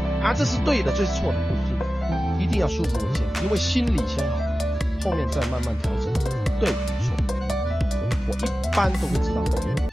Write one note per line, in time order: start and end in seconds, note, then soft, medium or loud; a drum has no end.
0.00 0.37 C2 loud
0.00 2.50 C3 medium
0.00 2.05 E3 medium
0.00 2.08 C4 medium
0.00 2.50 C4 medium
0.00 2.50 E4 medium
0.00 2.11 A4 medium
0.00 2.49 A4 medium
0.05 0.63 D5 medium
0.36 0.48 C3 loud
0.46 0.56 C2 loud
0.57 1.20 C2 loud
0.67 0.84 C5 medium
0.88 1.05 D5 loud
1.08 1.25 E5 medium
1.19 1.48 E2 loud
1.29 1.78 D5 medium
1.50 2.24 C2 loud
1.81 1.98 C5 medium
2.01 2.10 E5 medium
2.09 2.52 E3 soft
2.09 2.53 C4 soft
2.09 2.29 G5 medium
2.14 2.54 A4 soft
2.22 2.52 E2 loud
2.53 2.83 D2 loud
2.53 2.82 A4 loud
2.53 kick loud
2.53 closed hi-hat medium
2.84 3.06 D2 loud
2.84 2.93 A#4 medium
2.84 kick medium
2.84 closed hi-hat medium
2.89 closed hi-hat medium
2.94 3.11 C5 medium
2.94 closed hi-hat medium
3.00 closed hi-hat soft
3.05 3.15 D3 loud
3.15 3.58 D2 loud
3.15 3.32 D5 medium
3.15 kick loud
3.15 cross-stick medium
3.15 closed hi-hat medium
3.36 3.94 D5 medium
3.36 clap loud
3.36 closed hi-hat medium
3.56 3.74 F2 loud
3.56 closed hi-hat medium
3.72 3.87 D2 loud
3.88 4.77 D2 loud
3.88 kick medium
3.98 4.15 C5 medium
3.98 closed hi-hat medium
4.19 4.36 D5 loud
4.19 closed hi-hat medium
4.39 4.56 E5 medium
4.60 5.09 D5 medium
4.60 closed hi-hat medium
4.81 5.80 D2 loud
4.81 kick loud
4.81 cross-stick medium
4.81 closed hi-hat medium
5.01 closed hi-hat medium
5.12 5.29 C5 medium
5.32 5.81 D5 medium
5.32 closed hi-hat medium
5.43 clap loud
5.63 closed hi-hat medium
5.84 6.06 C2 loud
5.84 6.13 A4 loud
5.84 kick loud
5.84 closed hi-hat medium
6.05 6.15 C3 loud
6.15 6.37 C3 loud
6.15 6.24 A#4 medium
6.15 kick medium
6.15 closed hi-hat medium
6.20 closed hi-hat medium
6.25 6.42 C5 medium
6.25 closed hi-hat medium
6.31 closed hi-hat soft
6.36 6.46 G2 loud
6.46 6.99 C2 loud
6.46 6.63 D5 medium
6.46 kick medium
6.46 cross-stick medium
6.46 closed hi-hat medium
6.67 7.25 D5 loud
6.67 clap loud
6.67 closed hi-hat medium
6.88 closed hi-hat medium
6.98 7.10 C3 loud
7.08 7.18 C2 loud
7.19 7.62 C2 loud
7.19 kick loud
7.29 7.46 C5 medium
7.29 closed hi-hat medium
7.50 7.67 D5 loud
7.50 closed hi-hat medium
7.60 7.80 E2 loud
7.70 7.87 E5 medium
7.81 8.03 C2 loud
7.81 kick medium
7.91 8.40 D5 medium
7.91 closed hi-hat medium
8.01 8.11 C3 loud
8.12 8.65 C2 loud
8.12 kick loud
8.12 cross-stick medium
8.12 clap medium
8.12 closed hi-hat medium
8.32 closed hi-hat soft
8.39 8.60 C5 medium
8.39 closed hi-hat medium
8.46 closed hi-hat medium
8.63 8.83 E2 loud
8.63 8.72 E5 medium
8.63 closed hi-hat medium
8.74 8.91 G5 medium
8.74 clap loud
8.84 9.06 C2 loud
8.84 kick medium
8.94 cross-stick medium
8.94 open hi-hat medium
9.05 9.15 A#1 loud
9.10 9.89 F3 medium
9.15 9.45 D2 loud
9.15 9.89 D4 medium
9.15 9.44 A4 loud
9.15 kick loud
9.15 closed hi-hat medium
9.21 9.89 A4 medium
9.46 9.68 D2 loud
9.46 9.55 A#4 medium
9.46 kick medium
9.46 closed hi-hat medium
9.51 closed hi-hat medium
9.57 9.74 C5 medium
9.57 closed hi-hat medium
9.62 closed hi-hat soft
9.67 9.77 D3 loud
9.77 9.89 D2 loud
9.77 9.89 D5 medium
9.77 kick medium
9.77 cross-stick medium
9.77 closed hi-hat medium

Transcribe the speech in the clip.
啊，这是对的，这是错的，不是，一定要舒服为先，因为心理先好，后面再慢慢调整对与错。嗯 对我一般都会知道，OK，